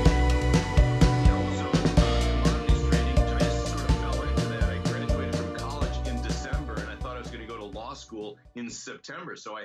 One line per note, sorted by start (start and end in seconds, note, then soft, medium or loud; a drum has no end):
0.00 1.94 D3 medium
0.00 1.94 B3 medium
0.00 1.94 F#4 medium
0.00 1.69 B4 loud
0.00 1.69 B5 loud
0.05 0.33 B1 loud
0.05 0.24 D4 loud
0.05 0.25 F#4 loud
0.05 0.25 B4 loud
0.05 kick loud
0.05 snare loud
0.05 ride medium
0.30 0.49 D4 medium
0.30 0.49 F#4 medium
0.30 0.49 B4 loud
0.30 ride medium
0.41 0.51 B1 medium
0.41 ride soft
0.53 0.72 F#1 loud
0.53 0.73 D4 medium
0.53 0.73 F#4 medium
0.53 0.73 A4 medium
0.53 snare loud
0.53 ride medium
0.77 0.96 B2 loud
0.77 0.97 D4 medium
0.77 0.97 F#4 medium
0.77 0.97 D5 medium
0.77 kick loud
0.77 ride medium
1.01 1.20 B2 loud
1.01 1.20 D4 loud
1.01 1.20 F#4 loud
1.01 1.20 B4 loud
1.01 kick medium
1.01 snare loud
1.01 ride medium
1.25 1.63 F#2 loud
1.25 1.44 D4 medium
1.25 1.45 F#4 medium
1.25 1.45 B4 loud
1.25 kick loud
1.25 ride medium
1.50 1.69 D4 medium
1.50 1.69 F#4 medium
1.50 1.69 B4 loud
1.73 1.92 G1 medium
1.73 1.93 D4 medium
1.73 1.93 F#4 medium
1.73 1.93 B4 medium
1.73 snare loud
1.85 snare loud
1.96 2.54 A#1 loud
1.96 9.60 D3 medium
1.96 3.87 A#3 medium
1.96 5.77 A#3 medium
1.96 2.16 A#3 loud
1.96 2.16 D4 loud
1.96 5.77 F4 medium
1.96 2.16 F4 loud
1.96 5.77 D5 medium
1.96 2.16 D5 loud
1.96 kick loud
1.96 snare loud
1.96 crash medium
2.21 2.40 A#3 medium
2.21 2.40 D4 medium
2.21 2.40 F4 medium
2.21 2.40 E5 medium
2.21 closed hi-hat medium
2.45 2.64 A#3 medium
2.45 2.64 D4 medium
2.45 2.64 F4 medium
2.45 2.64 D5 medium
2.45 snare loud
2.45 closed hi-hat medium
2.69 2.78 D2 medium
2.69 2.88 A#3 medium
2.69 2.88 D4 medium
2.69 2.88 F4 medium
2.69 2.88 A#4 medium
2.69 kick loud
2.69 closed hi-hat medium
2.81 3.09 C2 loud
2.92 3.12 A#3 medium
2.92 3.12 D4 medium
2.92 3.12 F4 medium
2.92 3.13 D5 medium
2.92 snare loud
2.92 closed hi-hat loud
3.17 3.36 A#1 loud
3.17 3.36 A#3 loud
3.17 3.36 D4 loud
3.17 3.36 F4 loud
3.17 3.36 D5 loud
3.17 kick loud
3.17 closed hi-hat medium
3.40 3.60 A#1 medium
3.40 3.60 A#3 loud
3.40 3.60 D4 loud
3.40 3.60 F4 medium
3.40 3.60 D5 loud
3.40 snare loud
3.40 closed hi-hat medium
3.64 3.84 A1 loud
3.64 3.84 A#3 medium
3.64 3.84 D4 medium
3.64 3.84 F4 medium
3.64 3.84 D5 medium
3.64 closed hi-hat medium
3.78 closed hi-hat medium
3.88 4.17 A#1 loud
3.88 4.07 A#3 loud
3.88 4.07 D4 medium
3.88 4.08 F4 loud
3.88 4.08 A4 loud
3.88 5.79 A4 medium
3.88 kick loud
3.88 snare loud
3.88 closed hi-hat medium
4.12 4.31 A#3 medium
4.12 4.32 D4 medium
4.12 4.32 F4 medium
4.12 4.32 D5 medium
4.12 closed hi-hat medium
4.25 4.34 C2 loud
4.36 4.56 A#2 medium
4.36 4.55 A#3 medium
4.36 4.56 D4 medium
4.36 4.56 F4 medium
4.36 4.56 D5 medium
4.36 snare loud
4.36 closed hi-hat medium
4.61 4.80 F2 medium
4.61 4.80 A#3 medium
4.61 4.80 D4 medium
4.61 4.80 F4 medium
4.61 4.80 D5 medium
4.61 kick loud
4.61 closed hi-hat medium
4.85 5.04 A#2 loud
4.85 5.04 A#3 medium
4.85 5.04 D4 medium
4.85 5.04 F4 medium
4.85 5.04 D5 medium
4.85 snare loud
4.85 closed hi-hat loud
5.09 5.46 F2 medium
5.09 5.28 A#3 loud
5.09 5.28 D4 loud
5.09 5.28 F4 loud
5.09 5.28 D5 loud
5.09 kick medium
5.09 closed hi-hat medium
5.33 5.52 A#3 loud
5.33 5.52 D4 loud
5.33 5.52 F4 loud
5.33 5.52 D5 loud
5.33 snare loud
5.33 closed hi-hat medium
5.57 5.76 A1 medium
5.57 5.76 A#3 medium
5.57 5.76 D4 medium
5.57 5.76 F4 medium
5.57 5.76 D5 medium
5.57 closed hi-hat medium
5.70 closed hi-hat medium
5.81 6.38 B1 loud
5.81 6.00 B3 loud
5.81 9.60 B3 medium
5.81 9.60 D4 medium
5.81 6.00 D4 medium
5.81 6.00 F#4 loud
5.81 9.60 F#4 medium
5.81 9.60 B4 medium
5.81 6.00 D5 loud
5.81 9.60 F#5 medium
5.81 kick loud
5.81 snare loud
5.81 closed hi-hat medium
6.05 6.24 B3 medium
6.05 6.24 D4 medium
6.05 6.24 F#4 medium
6.05 6.24 D5 medium
6.05 closed hi-hat medium
6.17 closed hi-hat soft
6.29 6.48 B3 medium
6.29 6.48 D4 medium
6.29 6.48 F#4 medium
6.29 6.48 D5 medium
6.29 snare loud
6.29 closed hi-hat medium
6.52 6.65 D2 medium
6.52 6.72 B3 medium
6.52 6.72 D4 medium
6.52 6.72 F#4 medium
6.52 6.72 D5 medium
6.52 kick loud
6.52 closed hi-hat medium
6.65 6.93 C2 medium
6.77 6.96 B3 medium
6.77 6.96 D4 medium
6.77 6.96 F#4 medium
6.77 6.96 D5 medium
6.77 snare loud
6.77 closed hi-hat loud
7.01 7.20 B1 medium
7.01 7.20 B3 loud
7.01 7.20 D4 loud
7.01 7.20 F#4 loud
7.01 7.20 B4 loud
7.01 kick medium
7.01 closed hi-hat medium
7.24 7.43 B1 loud
7.24 7.44 B3 loud
7.24 7.44 D4 loud
7.24 7.44 F#4 loud
7.24 7.45 D5 loud
7.24 snare loud
7.24 closed hi-hat medium
7.49 7.67 A1 medium
7.49 7.68 B3 medium
7.49 7.69 D4 medium
7.49 7.69 F#4 medium
7.49 7.69 D5 medium
7.49 snare soft
7.49 closed hi-hat medium
7.61 closed hi-hat medium
7.73 8.01 B1 loud
7.73 7.92 B3 loud
7.73 7.92 D4 loud
7.73 7.92 F#4 medium
7.73 7.93 D5 loud
7.73 kick loud
7.73 snare loud
7.73 closed hi-hat medium
7.96 8.16 B3 medium
7.96 8.16 D4 medium
7.96 8.16 F#4 medium
7.96 8.16 D5 loud
7.96 closed hi-hat medium
8.08 8.18 D2 medium
8.08 closed hi-hat soft
8.21 8.40 B2 loud
8.21 8.40 B3 medium
8.21 8.40 D4 medium
8.21 8.40 F#4 medium
8.21 8.40 E5 medium
8.21 snare loud
8.21 closed hi-hat medium
8.45 8.64 B3 medium
8.45 8.64 D4 medium
8.45 8.64 F#4 medium
8.45 8.64 D5 loud
8.45 kick loud
8.45 closed hi-hat medium
8.69 8.88 B2 loud
8.69 8.88 B3 medium
8.69 8.88 D4 medium
8.69 8.88 F#4 medium
8.69 8.88 D5 medium
8.69 kick medium
8.93 9.12 B3 loud
8.93 9.12 D4 loud
8.93 9.12 F#4 loud
8.93 9.12 B4 loud
9.17 9.36 B3 loud
9.17 9.36 D4 medium
9.17 9.36 F#4 medium
9.17 9.36 D5 loud
9.29 snare medium
9.41 9.59 A1 medium
9.41 9.60 B3 medium
9.41 9.60 D4 medium
9.41 9.60 F#4 medium
9.41 9.60 D5 medium
9.53 snare medium